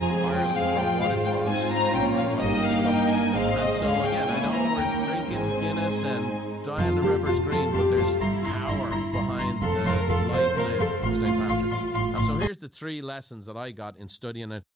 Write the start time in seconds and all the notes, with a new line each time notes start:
Already playing: F3 F4 G#5
0.09 F2 G#3 C4 G#4 C5
0.32 F3 G#3 F4 G#4 G5
0.55 F2 G#3 C4 G#4 C5 F5
0.77 F3 G#3 F4 G#4 G5
1.01 G#1 G#2 G#3 F4 C5 F5
1.25 G5
1.47 C4 D#4 C5 G#5
1.71 A#5
1.94 A#1 A#2 A#3 C#4 C#5 G5
2.18 F5
2.40 G1 G2 A#3 D#4 G4 A#4 D#5
2.63 F5
2.86 A#4 D#5 G5
3.10 G#5
3.33 G#1 G#2 G#3 C4 C5 D#5 F5
3.58 D#5
3.81 C#2 G#3 C#4 G#4 C#5 F5
4.05 G5
4.28 A#3 C#4 E4 C#5 G#5
4.51 C5 A#5
4.76 D#2 A#3 C#4 D#4 A#4 G5
5.03 G5
5.27 G#1 G#2 G#3 C4 D#4 C5 G#5
6.78 F1 F2 F4 F5 A5 C6
7.01 F1 F2 G4 F5 A5 C6
7.25 F1 F2 F4 F5 A5 C6
7.49 F1 F2 A4 F5 A5 C6
7.73 F1 F2 G4 F5 A5 C6
7.97 F1 F2 F4 F5 A5 C6
8.20 G1 G2 E4 A#5 C6
8.44 G1 G2 A#5 C6
8.66 G1 G2 A#5 C6
8.91 G1 G2 A#5 C6
9.13 G1 G2 A#5 C6
9.38 G1 G2 A#5 C6
9.61 F1 F2 A4 F5 C6
9.85 F1 F2 A#4 F5 C6
10.09 F1 F2 A4 F5 C6
10.32 F1 F2 C5 F5 C6
10.56 F1 F2 A#4 F5 C6
10.80 F1 F2 A4 F5 C6
11.02 A1 A2 F4 F5 C6
11.26 A1 A2 F5 C6
11.49 A1 A2 F5 C6
11.70 A1 A2 F5 C6
11.94 A1 A2 F5 C6
12.17 A1 A2 F5 C6
12.41 G#1 G#2 G#4 D#5 G#5 C6